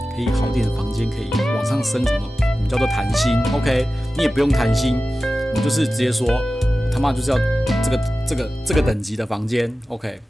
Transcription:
Already playing: E1 B3 D4 G4 A4 F#5 A5
0.26 A1 A3 C4 E4 G4 B4, kick, closed hi-hat
0.63 closed hi-hat
0.98 closed hi-hat
1.32 A2 A3 C4 G4 B4, snare, closed hi-hat
1.39 D5
1.69 closed hi-hat
1.87 C5
2.04 D5, kick, closed hi-hat
2.38 A1 E5, kick, closed hi-hat
2.74 G5, closed hi-hat
3.09 A1, snare, closed hi-hat
3.14 E5
3.44 A1 A3 C4 G4 B4, snare, closed hi-hat
3.80 closed hi-hat
4.15 D5, closed hi-hat
4.50 A1 C4 E4 G4 A4 E5, kick, closed hi-hat
4.85 closed hi-hat
5.21 C5, closed hi-hat
5.55 A2 A3 C4 G4 B4, snare, closed hi-hat
5.91 closed hi-hat
6.26 B4, kick, closed hi-hat
6.61 A1, kick, closed hi-hat
6.97 closed hi-hat
7.32 A1, closed hi-hat
7.36 C5
7.67 A1 A3 C4 G4 B4, snare, closed hi-hat
7.71 E5
8.03 closed hi-hat
8.38 closed hi-hat
8.72 E1 E3 G3 D4 F#4 G4 B4 D5, kick, closed hi-hat

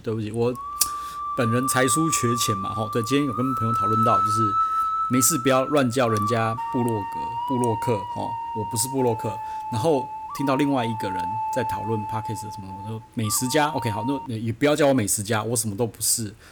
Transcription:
0.54 D6
3.32 D#6
3.43 E6
6.06 D6
6.57 A#5
7.41 B5
7.63 A#5
7.88 B5
8.11 A#5
8.98 A5
10.30 D6
10.38 A#5
10.75 A#5
10.87 A5
13.24 D6
13.37 A5
13.49 A#5

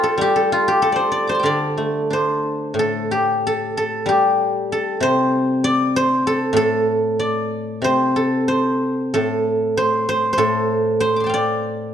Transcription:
Already playing: F4 G4 C5 D5 F5 G5
0.03 A4
0.18 G3 G4
0.36 A4
0.52 F4
0.68 G4
0.82 A4
0.92 C5 D5
1.12 D5
1.27 C5 D6
1.32 A5 C6
1.39 F5 G5
1.44 D3 D5
1.77 A3
2.10 D4 C5
2.74 A2
2.79 A4
3.11 G4
3.47 A4
3.77 A4
4.06 G3 G4
4.72 A4
5.00 C3 C5
5.64 D5
5.96 C5
6.27 A4
6.53 A2 A4
7.19 D5
7.82 C3 C5
8.16 A4
8.48 C5
9.14 A2 A4
9.77 C5
10.09 C5
10.33 C5
10.38 A2 A4
11.00 C5
11.16 C6 D6
11.24 G5 A5
11.29 F5
11.34 D5

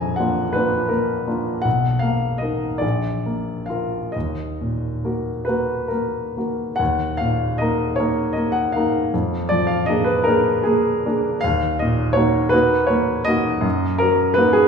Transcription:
Already playing: A#1 F2 G#5 A#5
0.16 A#3 D4 F#5
0.20 F4
0.53 A#3 D4 F4 B4
0.88 A#3 A#4
1.27 A#3 D4 F4
1.62 B1 F#5
1.99 A#3 F5
2.38 D#4 A#4 D#5
2.78 A#1 D5
3.26 A#3
3.66 F4 A#4 F5
4.12 D#2 D#5
4.61 A#2
5.04 A#3 F#4 A#4
5.45 A#3 F#4 B4
5.49 A#4
5.88 A#3 A#4
6.37 A#3 F#4 A#4
6.76 D#2 F#5
7.17 A#2 F5
7.58 A#3 D#4 A#4 D#5
7.96 A#3 C#5
8.00 D#4 A#4
8.33 D#5
8.37 A#3
8.52 F#5
8.72 A#3 A#4 F5
8.77 D#4
9.14 F2
9.49 F3 D5
9.67 F5
9.86 A#3 D4 D#5
9.90 G#4
10.04 B4
10.24 A#3 D4 A#4
10.28 G#4
10.63 A#3 G#4
11.06 A#3 D4 G#4
11.41 D#2 F5
11.79 A#2 D#5
12.13 A#3 F#4 C#5
12.17 D#4
12.49 A#3 D#4 B4
12.53 F#4
12.87 A#3 C#5
13.25 A#3 D#5
13.29 D#4 F#4
13.61 F#2
13.98 F#3 A#4
14.34 A#3 D#4 B4
14.39 F#4
14.53 G#4

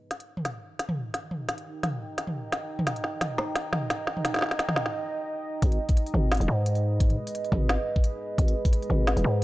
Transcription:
Already playing: G#3 G#4 B4 D#5
0.11 D#4, snare, closed hi-hat
0.20 closed hi-hat
0.26 A#5
0.35 D#5, mid tom
0.45 snare, closed hi-hat
0.60 G5
0.79 snare, closed hi-hat
0.89 mid tom
1.14 snare, closed hi-hat
1.31 mid tom
1.49 snare, closed hi-hat
1.58 closed hi-hat
1.83 snare, closed hi-hat, mid tom
2.18 snare, closed hi-hat
2.27 mid tom
2.52 snare, closed hi-hat
2.79 mid tom
2.87 snare, closed hi-hat
2.96 closed hi-hat
3.04 snare
3.21 snare, closed hi-hat, mid tom
3.38 snare
3.55 snare, closed hi-hat
3.73 snare, mid tom
3.90 snare, closed hi-hat
4.07 snare
4.17 mid tom
4.25 snare, closed hi-hat
4.34 snare, closed hi-hat
4.36 snare
4.39 snare
4.41 snare
4.44 snare
4.46 snare
4.49 snare
4.51 snare, closed hi-hat
4.59 snare, closed hi-hat
4.69 snare, mid tom
4.76 snare
4.86 snare
5.62 G#1 G#3, kick, closed hi-hat
5.72 closed hi-hat
5.89 G#4, kick, open hi-hat
5.97 closed hi-hat
6.06 open hi-hat
6.14 G#1 B4, mid tom
6.32 snare, closed hi-hat
6.35 closed hi-hat
6.37 D#1, closed hi-hat, mid tom, open hi-hat
6.48 G#2
6.66 closed hi-hat
6.75 open hi-hat
7.00 kick, closed hi-hat
7.10 closed hi-hat, mid tom
7.27 open hi-hat
7.35 closed hi-hat
7.45 open hi-hat
7.52 G#1, kick, mid tom
7.69 snare, closed hi-hat
7.96 kick
8.04 closed hi-hat
8.38 G#1, kick, closed hi-hat
8.48 closed hi-hat
8.65 kick, open hi-hat
8.73 closed hi-hat
8.82 open hi-hat
8.90 G#1, mid tom
9.07 snare, closed hi-hat
9.17 D#1, mid tom, open hi-hat
9.19 mid tom
9.22 G#2, mid tom

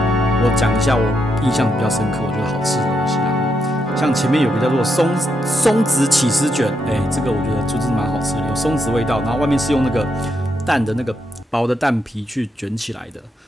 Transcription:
Already playing: A1 A2 F#3 A3 C#4 F#4 A4 C#5
0.86 B4
1.14 G#4
1.42 C#3 F#3 A3 C#4 F#4 A4
1.71 B4
2.00 C#5
2.30 B4
2.60 C#4 F#4 A4
3.53 F#4
3.86 C#3 F3 B3 D4 F4 G#4
5.25 D4 F4 G#4
6.77 F#1 F#2 C#3 A3 C#4 F#4

